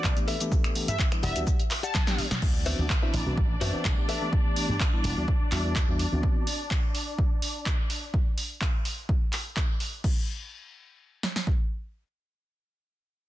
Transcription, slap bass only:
0.04 0.13 C2 medium
0.88 0.96 G2 loud
1.23 1.32 E1 medium
1.36 1.44 D2 medium
2.19 muted slap bass stroke soft
2.31 2.39 B2 medium
2.42 2.73 D2 medium
2.79 2.87 D2 loud
3.14 3.23 A1 medium
3.26 3.34 C2 medium
3.37 3.55 A1 medium
3.61 3.70 F#2 loud
3.74 muted slap bass stroke soft
3.85 3.94 C2 medium
4.69 4.77 G2 medium
5.04 5.13 E1 medium
5.17 5.25 D2 medium
5.41 muted slap bass stroke soft
5.52 5.82 E2 medium
5.89 6.05 E2 medium
6.12 6.20 D2 medium

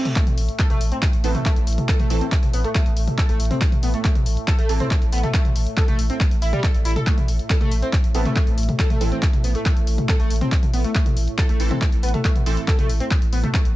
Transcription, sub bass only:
0.27 0.37 A1 medium
0.38 0.48 A1 loud
0.70 0.80 A1 medium
0.81 0.92 A1 medium
1.13 1.23 A1 medium
1.24 1.35 A1 loud
1.56 1.67 A1 medium
1.67 1.78 A1 loud
2.00 2.10 A1 medium
2.10 2.21 A1 loud
2.43 2.53 A1 medium
2.53 2.64 A1 loud
2.86 2.96 A1 medium
2.97 3.07 A1 loud
3.29 3.39 A1 medium
3.40 3.51 A1 loud
3.72 3.82 A1 medium
3.83 3.94 A1 loud
4.15 4.26 A1 medium
4.26 4.37 A1 loud
4.59 4.69 A1 medium
4.69 4.80 A1 loud
5.02 5.12 A1 medium
5.12 5.23 A1 loud
5.45 5.55 A1 medium
5.56 5.66 A1 loud
5.88 5.98 A1 medium
5.99 6.09 A1 loud
6.31 6.41 A1 medium
6.42 6.53 A1 loud
6.74 6.84 A1 medium
6.85 6.96 A1 loud
7.18 7.28 A1 medium
7.28 7.39 A1 loud
7.61 7.71 A1 medium
7.71 7.82 A1 loud
8.04 8.14 A1 medium
8.15 8.25 A1 loud
8.47 8.57 A1 medium
8.58 8.68 A1 loud
8.90 9.00 A1 medium
9.01 9.12 A1 loud
9.33 9.43 A1 medium
9.44 9.55 A1 loud
9.77 9.87 A1 medium
9.87 9.98 A1 loud
10.20 10.30 A1 medium
10.30 10.41 A1 loud
10.63 10.73 A1 medium
10.74 10.84 A1 loud
11.06 11.16 A1 medium
11.17 11.27 A1 medium
11.49 11.59 A1 medium
11.60 11.71 A1 loud
11.92 12.03 A1 medium
12.03 12.14 A1 loud
12.36 12.46 A1 medium
12.46 12.57 A1 loud
12.79 12.89 A1 medium
12.89 13.00 A1 medium
13.22 13.32 A1 medium
13.33 13.43 A1 loud
13.65 13.75 A1 medium

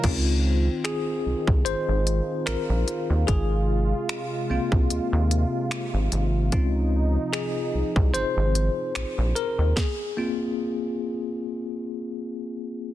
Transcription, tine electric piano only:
0.04 1.21 C4 medium
0.04 1.22 D#4 medium
0.04 1.22 F4 medium
0.84 1.62 G#4 medium
1.65 2.49 C5 loud
2.46 3.24 A#4 medium
3.27 6.07 G#4 medium
4.50 5.05 A#3 medium
4.50 5.05 C4 soft
4.50 5.06 F4 medium
6.52 9.73 C4 medium
6.52 9.73 D#4 soft
6.52 9.73 F4 medium
7.33 8.17 G#4 medium
8.14 9.32 C5 loud
9.35 9.78 A#4 medium
9.76 12.16 G#4 medium
10.17 12.94 A#3 medium
10.17 12.94 C4 medium
10.17 12.94 F4 medium

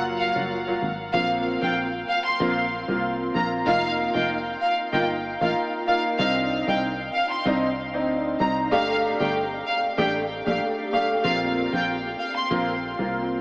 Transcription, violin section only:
0.19 0.31 F5 medium
1.14 1.25 F5 loud
1.62 1.72 G5 medium
2.08 2.20 F5 medium
2.25 2.36 C6 medium
3.35 3.47 A#5 medium
3.67 3.88 F5 loud
4.15 4.25 G5 medium
4.61 4.73 F5 medium
4.93 5.04 G5 medium
5.41 5.51 F5 medium
5.87 5.99 F5 medium
6.19 6.31 F5 loud
6.67 6.78 G5 medium
7.14 7.25 F5 medium
7.31 7.41 C6 medium
8.40 8.52 A#5 medium
8.72 8.93 F5 loud
9.20 9.30 G5 medium
9.66 9.78 F5 medium
9.98 10.10 G5 medium
10.46 10.57 F5 medium
10.93 11.04 F5 medium
11.24 11.36 F5 loud
11.73 11.83 G5 medium
12.19 12.31 F5 medium
12.36 12.46 C6 medium

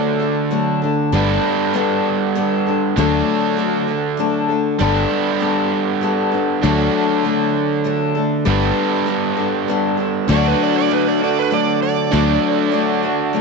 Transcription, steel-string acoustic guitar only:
0.00 0.20 F#3 medium
0.00 0.20 A3 medium
0.00 0.19 D4 medium
0.00 0.18 A4 medium
0.19 0.50 A3 soft
0.19 0.51 D4 soft
0.19 0.51 A4 medium
0.51 0.82 F#3 medium
0.51 0.82 A3 medium
0.51 0.82 D4 medium
0.51 0.81 A4 medium
0.82 1.13 A3 soft
0.82 1.13 D4 medium
0.82 1.13 A4 soft
1.12 1.72 G3 loud
1.12 1.74 B3 medium
1.12 1.75 D4 loud
1.12 1.76 A4 loud
1.74 2.34 G3 medium
1.74 2.35 B3 medium
1.74 2.36 D4 medium
1.74 2.37 A4 medium
2.35 2.66 G3 medium
2.35 2.66 B3 medium
2.35 2.67 D4 medium
2.35 2.65 A4 medium
2.67 2.98 B3 soft
2.67 2.97 D4 soft
2.67 2.97 A4 medium
2.97 3.58 D3 medium
2.97 3.55 F#3 loud
2.97 3.58 A3 loud
2.97 3.59 D4 loud
2.97 3.60 A4 loud
3.57 3.88 F#3 medium
3.57 3.89 A3 medium
3.57 3.88 D4 medium
3.57 3.86 A4 medium
3.87 4.18 A3 soft
3.87 4.19 D4 medium
3.87 4.19 A4 medium
4.17 4.49 F#3 medium
4.17 4.50 A3 medium
4.17 4.49 D4 medium
4.17 4.47 A4 medium
4.48 4.80 A3 soft
4.48 4.79 D4 medium
4.48 4.80 A4 medium
4.79 5.39 G3 loud
4.79 5.40 B3 loud
4.79 5.41 D4 loud
4.79 5.42 A4 loud
5.40 6.00 G3 medium
5.40 6.01 B3 medium
5.40 6.03 D4 medium
5.40 6.04 A4 medium
6.01 6.32 G3 medium
6.01 6.33 B3 medium
6.01 6.32 D4 medium
6.01 6.30 A4 medium
6.32 6.63 B3 soft
6.32 6.63 D4 soft
6.32 6.63 A4 medium
6.63 7.24 D3 medium
6.63 7.23 F#3 medium
6.63 7.25 A3 loud
6.63 7.26 D4 loud
6.63 7.27 A4 loud
7.24 7.83 F#3 medium
7.24 7.84 A3 medium
7.24 7.85 D4 medium
7.24 7.86 A4 medium
7.84 8.15 F#3 medium
7.84 8.16 A3 medium
7.84 8.16 D4 medium
7.84 8.14 A4 medium
8.15 8.46 A3 soft
8.15 8.45 D4 soft
8.15 8.46 A4 medium
8.45 9.05 G3 medium
8.45 9.06 B3 medium
8.45 9.08 D4 medium
8.45 9.08 A4 loud
9.06 9.37 G3 medium
9.06 9.38 B3 medium
9.06 9.37 D4 medium
9.06 9.35 A4 medium
9.37 9.68 B3 soft
9.37 9.68 D4 soft
9.37 9.68 A4 medium
9.68 9.99 G3 medium
9.68 9.99 B3 medium
9.68 9.98 D4 medium
9.68 9.96 A4 medium
9.97 10.29 B3 soft
9.97 10.28 D4 soft
9.97 10.28 A4 medium
10.28 12.11 D3 medium
10.28 10.89 F#3 loud
10.28 10.90 A3 loud
10.28 10.91 D4 loud
10.28 10.91 F#4 loud
10.89 11.20 F#3 medium
10.89 11.21 A3 medium
10.89 11.20 D4 medium
10.89 11.19 F#4 medium
11.20 11.50 A3 soft
11.20 11.51 D4 medium
11.20 11.51 F#4 medium
11.50 12.12 F#3 medium
11.50 12.12 A3 medium
11.50 12.13 D4 medium
11.50 12.13 F#4 medium
12.11 12.73 D3 medium
12.11 12.71 F#3 medium
12.11 12.72 A3 medium
12.11 12.72 D4 loud
12.11 12.73 F#4 loud
12.72 13.03 F#3 medium
12.72 13.04 A3 medium
12.72 13.03 D4 medium
12.72 13.02 F#4 medium
13.03 13.33 A3 soft
13.03 13.34 D4 soft
13.03 13.34 F#4 medium
13.33 13.40 F#3 medium
13.33 13.40 A3 medium
13.33 13.40 D4 medium
13.33 13.40 F#4 medium

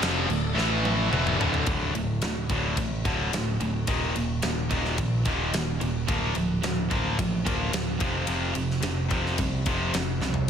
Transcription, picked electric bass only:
0.02 0.27 F1 medium
0.29 0.55 D1 medium
0.56 1.08 A1 loud
1.11 1.37 E1 medium
1.39 1.65 D1 medium
1.67 1.93 D1 loud
1.94 2.21 D1 medium
2.22 2.49 D1 medium
2.49 2.76 D1 medium
2.77 3.04 A1 medium
3.05 3.32 D1 medium
3.33 3.59 D1 medium
3.61 3.87 D1 medium
3.88 4.14 D#1 loud
4.16 4.42 D#1 medium
4.42 4.69 D#1 medium
4.71 4.97 D#1 medium
4.98 5.25 A#1 medium
5.26 5.52 D#1 medium
5.53 5.79 D#1 medium
5.81 6.07 D#1 medium
6.08 6.35 D1 medium
6.35 6.62 D1 medium
6.63 6.90 D1 medium
6.91 7.18 D1 medium
7.18 7.45 A1 medium
7.47 7.72 D1 medium
7.72 7.99 D1 medium
8.00 8.27 F1 medium
8.28 8.55 F1 loud
8.56 8.82 F1 medium
8.82 9.10 F1 medium
9.11 9.38 F1 medium
9.39 9.65 C2 medium
9.66 9.93 F1 medium
9.93 10.20 F1 medium
10.21 10.48 C2 medium

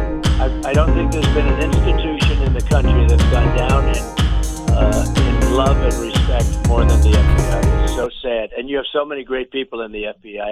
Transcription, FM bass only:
0.88 1.21 A#1 medium
1.24 1.46 A#1 medium
1.48 1.70 A#1 loud
1.73 1.92 F1 medium
2.84 3.18 C#2 medium
3.20 3.43 C#2 medium
3.45 3.67 F1 medium
3.69 3.88 F1 medium
4.81 5.15 A#1 medium
5.17 5.39 A#1 medium
5.42 5.64 A#1 medium
5.66 5.85 F1 loud
6.78 7.11 C#2 medium
7.14 7.36 C#2 medium
7.38 7.61 F1 medium
7.63 7.82 F1 loud

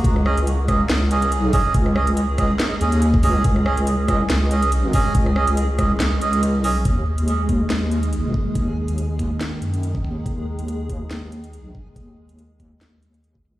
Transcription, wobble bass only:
0.05 0.88 C#2 medium
0.89 1.33 C#2 loud
1.33 1.52 C2 loud
1.75 2.58 C#2 loud
2.81 3.22 D#2 loud
3.23 3.43 C#2 loud
3.45 4.28 C#2 loud
4.30 4.92 C#2 loud
5.15 5.99 C#2 loud
6.00 6.59 C#2 loud
6.59 6.84 C2 loud
6.85 7.69 D#2 loud
7.70 8.32 D#2 loud
8.55 9.39 D#2 medium
9.62 10.03 F#2 medium
10.04 10.24 D#2 loud
10.26 11.09 D#2 loud
11.11 11.73 D#2 loud
11.96 12.79 D#2 medium
12.81 13.43 D#2 medium
13.45 13.60 C#2 loud

